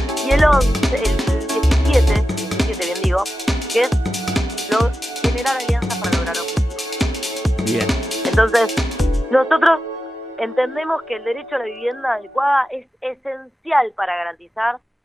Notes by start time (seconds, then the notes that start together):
Already playing: E4 A4 C#5 G5
0.09 C#4 E4 G4 A4 C#5, closed hi-hat, cabasa
0.17 open hi-hat, cabasa
0.31 F#1 C#4 E4 G4 A4 C#5, closed hi-hat, cabasa
0.39 C#4 E4 F#4 A4 C#5, kick, cabasa
0.53 cross-stick, high conga, cabasa
0.61 F#1, open hi-hat, cabasa
0.75 cross-stick, closed hi-hat, high conga, cabasa
0.83 kick, snare, cabasa
0.97 closed hi-hat, cabasa
1.04 F#1 C#4 E4 F#4 A4 C#5 F#5, open hi-hat, cabasa
1.19 snare, closed hi-hat, cabasa
1.27 C#4 E4 F#4 A4 C#5, kick, cabasa
1.41 cabasa
1.49 C#4 E4 F#4 A4 C#5, open hi-hat, cabasa
1.63 C#2, closed hi-hat, cabasa
1.71 kick, snare, cabasa
1.85 C#4 E4 F#4 A4 C#5, closed hi-hat, cabasa
1.93 C#2, open hi-hat, cabasa
2.07 F#1 C#4 E4 F#4 A4 C#5, closed hi-hat, cabasa
2.15 kick, cabasa
2.29 G4, cross-stick, high conga, cabasa
2.38 open hi-hat, cabasa
2.51 cross-stick, closed hi-hat, high conga, cabasa
2.60 kick, snare, cabasa
2.73 closed hi-hat, cabasa
2.82 open hi-hat, cabasa
2.95 closed hi-hat, cabasa
3.04 kick, cabasa
3.18 cabasa
3.26 open hi-hat, cabasa
3.40 closed hi-hat, cabasa
3.48 kick, snare, cabasa
3.62 closed hi-hat, cabasa
3.70 D4, open hi-hat, cabasa
3.84 closed hi-hat, cabasa
3.92 A4, kick, cabasa
4.05 cross-stick, high conga, cabasa
4.14 open hi-hat, cabasa
4.24 C#5, cross-stick, closed hi-hat, high conga, cabasa
4.36 kick, snare, cabasa
4.50 closed hi-hat, cabasa
4.58 open hi-hat, cabasa
4.72 snare, closed hi-hat, cabasa
4.80 kick, cabasa
4.93 cabasa
5.02 open hi-hat, cabasa
5.16 closed hi-hat, cabasa
5.24 kick, snare, cabasa
5.38 closed hi-hat, cabasa
5.46 E4, open hi-hat, cabasa
5.60 closed hi-hat, cabasa
5.68 kick, cabasa
5.82 cross-stick, high conga, cabasa
5.90 G5, open hi-hat, cabasa
6.04 cross-stick, closed hi-hat, high conga, cabasa
6.12 kick, snare, cabasa
6.26 closed hi-hat, cabasa
6.34 open hi-hat, cabasa
6.48 closed hi-hat, cabasa
6.57 kick, cabasa
6.70 cabasa
6.79 open hi-hat, cabasa
6.93 closed hi-hat, cabasa
7.00 kick, snare, cabasa
7.15 closed hi-hat, cabasa
7.23 open hi-hat, cabasa
7.36 closed hi-hat, cabasa
7.45 kick, cabasa
7.58 cross-stick, high conga, cabasa
7.67 open hi-hat, cabasa
7.80 cross-stick, closed hi-hat, high conga, cabasa
7.89 F#5, kick, snare, cabasa
8.03 closed hi-hat, cabasa
8.11 open hi-hat, cabasa
8.25 snare, closed hi-hat, cabasa
8.33 kick, cabasa
8.48 cabasa
8.54 open hi-hat, cabasa
8.69 closed hi-hat, cabasa
8.77 kick, snare, cabasa
8.91 closed hi-hat, cabasa
8.99 E1 D4 E4 F#4 G4 B4, kick, cabasa
9.08 G4
9.14 cabasa
9.37 D5
9.42 F#5